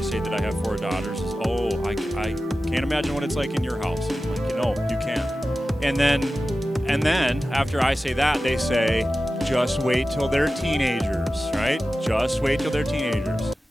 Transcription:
Already playing: analog synth pad E3 G3 B3 G4
0.11 fm bass E1, soft synth lead A4, closed hi-hat
0.25 closed hi-hat
0.38 fm bass E1, kick, closed hi-hat
0.51 fm bass E2, soft synth lead B4, closed hi-hat
0.65 fm bass E1, closed hi-hat
0.78 closed hi-hat
0.91 fm bass G1, soft synth lead B4, snare, closed hi-hat
1.04 closed hi-hat
1.18 fm bass F1, soft synth lead A4, closed hi-hat
1.31 closed hi-hat
1.44 fm bass E1, soft synth lead G4, kick, closed hi-hat
1.58 closed hi-hat
1.71 fm bass E1, closed hi-hat
1.84 fm bass E1, closed hi-hat
1.97 soft synth lead F4, snare, closed hi-hat
2.11 fm bass E1, closed hi-hat
2.24 fm bass E1, soft synth lead E4, closed hi-hat
2.37 closed hi-hat
2.51 fm bass E1, kick, closed hi-hat
2.64 fm bass E2, closed hi-hat
2.77 fm bass E1, kick, closed hi-hat
2.90 closed hi-hat
3.04 fm bass E1, snare, closed hi-hat
3.17 closed hi-hat
3.30 fm bass G1, soft synth lead A4, closed hi-hat
3.43 closed hi-hat
3.57 fm bass A1, analog synth pad C3 A3 E4, kick, closed hi-hat
3.70 closed hi-hat
3.83 fm bass A1, closed hi-hat
3.97 fm bass A1, closed hi-hat
4.10 snare, closed hi-hat
4.23 fm bass A1, closed hi-hat
4.36 fm bass A1, soft synth lead C5, closed hi-hat
4.50 closed hi-hat
4.63 fm bass A1, kick, closed hi-hat
4.76 fm bass A2, soft synth lead E5, closed hi-hat
4.89 fm bass A1, closed hi-hat
5.03 closed hi-hat
5.16 fm bass C2, soft synth lead E5, snare, closed hi-hat
5.29 closed hi-hat
5.43 fm bass B1, soft synth lead C5, closed hi-hat
5.56 closed hi-hat
5.69 fm bass A1, analog synth pad D4, soft synth lead B4, kick, closed hi-hat
5.82 closed hi-hat
5.95 fm bass A1, closed hi-hat
6.09 fm bass A1, closed hi-hat
6.22 soft synth lead A4, snare, closed hi-hat
6.36 fm bass A1, closed hi-hat
6.49 fm bass A1, soft synth lead G4, closed hi-hat
6.62 closed hi-hat
6.75 fm bass A1, kick, closed hi-hat
6.89 fm bass A2, closed hi-hat
7.02 fm bass A1, kick, closed hi-hat
7.15 closed hi-hat
7.28 fm bass A1, closed hi-hat, high tom
7.42 closed hi-hat, mid tom
7.55 fm bass F1, closed hi-hat, mid tom
7.68 closed hi-hat, floor tom
7.82 fm bass E1, analog synth pad G3 B3 G4, kick, closed hi-hat
7.95 closed hi-hat
8.08 fm bass E1, closed hi-hat
8.21 fm bass E1, closed hi-hat
8.35 soft synth lead B4, snare, closed hi-hat
8.48 fm bass E1, soft synth lead C5, closed hi-hat
8.61 fm bass E1, soft synth lead D5, closed hi-hat
8.74 closed hi-hat
8.88 fm bass E1, soft synth lead E5, kick, closed hi-hat
9.01 fm bass E2, closed hi-hat
9.14 fm bass E1, closed hi-hat
9.27 closed hi-hat
9.41 fm bass G1, soft synth lead E5, snare, closed hi-hat
9.54 soft synth lead C5, closed hi-hat
9.67 fm bass F1, soft synth lead D5, closed hi-hat
9.81 closed hi-hat
9.94 fm bass E1, soft synth lead E5, kick, closed hi-hat
10.07 closed hi-hat
10.20 fm bass E1, soft synth lead E5, closed hi-hat
10.34 fm bass E1, closed hi-hat
10.47 snare, closed hi-hat
10.60 fm bass E1, closed hi-hat
10.73 fm bass E1, soft synth lead G5, closed hi-hat
10.87 closed hi-hat
11.00 fm bass E1, soft synth lead E5, kick, closed hi-hat
11.13 fm bass E2, closed hi-hat
11.26 fm bass E1, kick, closed hi-hat
11.40 closed hi-hat
11.53 fm bass E1, snare, closed hi-hat
11.66 closed hi-hat
11.80 fm bass G1, soft synth lead C5, closed hi-hat
11.93 closed hi-hat
12.06 fm bass A1, analog synth pad C3 E3 A3 E4, kick, closed hi-hat
12.20 closed hi-hat
12.33 fm bass A1, closed hi-hat
12.46 fm bass A1, closed hi-hat
12.59 snare, closed hi-hat
12.73 fm bass A1, closed hi-hat
12.86 fm bass A1, soft synth lead D5, closed hi-hat
12.99 closed hi-hat
13.13 fm bass A1, kick, closed hi-hat
13.26 fm bass A2, soft synth lead E5, closed hi-hat
13.39 fm bass A1, soft synth lead C5, closed hi-hat

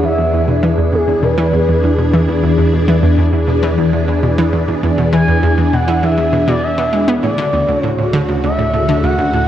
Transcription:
Already playing: sub bass E2, string machine E3 D4 G#4
0.03 synth arpeggio sound E2, analog synth lead E5
0.18 synth arpeggio sound E2
0.33 synth arpeggio sound E2
0.48 synth arpeggio sound B2
0.63 synth arpeggio sound E3
0.78 synth arpeggio sound E2
0.93 synth arpeggio sound E2, analog synth lead G#4
1.08 synth arpeggio sound E2
1.23 synth arpeggio sound B2, analog synth lead B4
1.38 synth arpeggio sound E3
1.53 synth arpeggio sound E2
1.68 synth arpeggio sound E2
1.83 synth arpeggio sound E2
1.98 synth arpeggio sound B2
2.13 synth arpeggio sound E3
2.28 synth arpeggio sound E2
2.43 synth arpeggio sound E2
2.58 synth arpeggio sound E2
2.73 synth arpeggio sound B2
2.88 synth arpeggio sound E3
3.03 synth arpeggio sound E2
3.18 synth arpeggio sound E2
3.33 synth arpeggio sound E2
3.48 synth arpeggio sound B2
3.63 synth arpeggio sound E3
3.78 synth arpeggio sound E2
3.93 synth arpeggio sound E2
4.08 synth arpeggio sound E2
4.23 synth arpeggio sound B2
4.38 synth arpeggio sound E3
4.53 synth arpeggio sound E2
4.68 synth arpeggio sound E2
4.83 synth arpeggio sound E2
4.98 synth arpeggio sound B2
5.13 synth arpeggio sound E3, analog synth lead G#5
5.28 synth arpeggio sound E2
5.43 synth arpeggio sound E2
5.58 synth arpeggio sound E2
5.73 synth arpeggio sound B2, analog synth lead F#5
5.88 synth arpeggio sound E3
6.03 synth arpeggio sound E2, analog synth lead E5
6.18 synth arpeggio sound E2
6.33 synth arpeggio sound B2
6.48 synth arpeggio sound B2, analog synth lead D5
6.63 analog synth lead E5
6.78 synth arpeggio sound B2
6.93 synth arpeggio sound G#3
7.08 synth arpeggio sound B3
7.23 sub bass D2, synth arpeggio sound A2, string machine C#3 D3 F#4, analog synth lead D5
7.38 synth arpeggio sound D3
7.53 synth arpeggio sound D2
7.68 synth arpeggio sound D2
7.81 synth arpeggio sound A2, analog synth lead C#5
7.98 synth arpeggio sound A2
8.13 synth arpeggio sound D3
8.28 synth arpeggio sound D2
8.43 synth arpeggio sound D2, analog synth lead E5
8.58 synth arpeggio sound A2
8.73 synth arpeggio sound A2
8.88 synth arpeggio sound D3
9.03 synth arpeggio sound D2, analog synth lead F#5
9.18 synth arpeggio sound D2
9.33 synth arpeggio sound A2

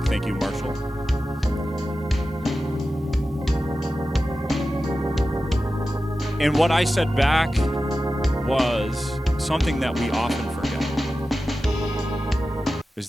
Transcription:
Already playing: fingered electric bass A#1, tine electric piano A#2 A#3 C#4 F4 G#4, tonewheel organ C#4 F4
0.06 tonewheel organ A#4, kick, closed hi-hat
0.41 fingered electric bass G#1, tonewheel organ C#3 G#3 C#4 F4 G#4 C5, snare, closed hi-hat
0.75 closed hi-hat
1.09 fingered electric bass D2, kick, closed hi-hat
1.42 fingered electric bass D#2, tine electric piano D#3 G#3 A#3 D#4 G#4, tonewheel organ D#3 G#3 C4 F4 C5, kick, closed hi-hat
1.49 tine electric piano C4
1.78 closed hi-hat
2.11 kick, snare, closed hi-hat
2.43 fingered electric bass D#2, tine electric piano C#3 A#3 C#4 D#4 G4, tonewheel organ F3 G3 C#4, snare, closed hi-hat
2.80 closed hi-hat
3.13 fingered electric bass D2, kick, closed hi-hat
3.42 tonewheel organ C5
3.48 fingered electric bass D#2, tonewheel organ C#4 G4 A#4, kick, closed hi-hat
3.82 closed hi-hat
4.15 tonewheel organ C5, kick, closed hi-hat
4.48 fingered electric bass C#2, tine electric piano D#3 A#3 C#4 D#4 E4, tonewheel organ F3 G3 C#4 C#5, snare, closed hi-hat
4.57 tine electric piano F4
4.84 tonewheel organ C#4 G4 A#4, closed hi-hat
5.17 fingered electric bass G1, kick, closed hi-hat
5.51 fingered electric bass G#1, tine electric piano G#2 G#3 C4 D#4 F#4, tonewheel organ A#3 C4 D#4 G4 G#4, kick, closed hi-hat
5.60 tine electric piano G4
5.86 closed hi-hat
6.20 snare, closed hi-hat
6.53 fingered electric bass G#1, tine electric piano G#2 A#3 C4 F4 F#4, tonewheel organ F#3 A#3 C4 F#4 F5, snare, closed hi-hat
6.88 closed hi-hat
7.21 fingered electric bass C2, kick, closed hi-hat
7.55 fingered electric bass C#2, tine electric piano C#3 C4 C#4 F4 G#4, tonewheel organ F3 G#3 D#4 F4 G#4 C5, kick, closed hi-hat
7.91 closed hi-hat
8.24 tonewheel organ A#4, kick, closed hi-hat
8.59 fingered electric bass C2, tonewheel organ F4 G#4 C5, snare, closed hi-hat
8.93 closed hi-hat
9.26 fingered electric bass D2, tonewheel organ F3 D#4 C5, kick, closed hi-hat
9.53 tonewheel organ G#4
9.59 fingered electric bass D#2, tine electric piano D#3 A#3 C#4 D#4 G4, tonewheel organ G3 A#3 C#4 F4 G4, kick, snare
9.95 snare
10.12 snare
10.30 snare
10.63 fingered electric bass C#2, snare
10.80 snare
10.97 snare
11.31 fingered electric bass G1, snare
11.48 snare
11.63 fingered electric bass G#1, tine electric piano G#2 C4 D#4 G4 G#4, tonewheel organ G#3 A#3 C4 D#4 G#4, kick, crash
11.99 closed hi-hat
12.32 tonewheel organ A#4, kick, closed hi-hat
12.66 fingered electric bass D#2, tonewheel organ C4 D#4 G#4, snare, clap, closed hi-hat

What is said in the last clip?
Thank you, Marshall. And what I said back was something that we often forget is